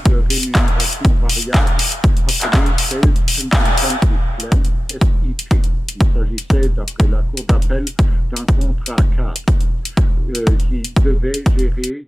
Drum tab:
HH |x-oxxxoxx-oxxxox|xxoxxxoxxxoxxxox|x--xxx-xx--xxx-x|x--xxx-xx--xxx-x|
CP |----x-------x---|---xx-------x---|----------------|----------------|
BD |o---o---o---o---|o---o---o---o---|o---o---o---o---|o---o---o---o---|

HH |x--xxx-xx--xxx-x|x--xxx-xx--xxx-x|
CP |----------------|----------------|
BD |o---o---o---o---|o---o---o---o---|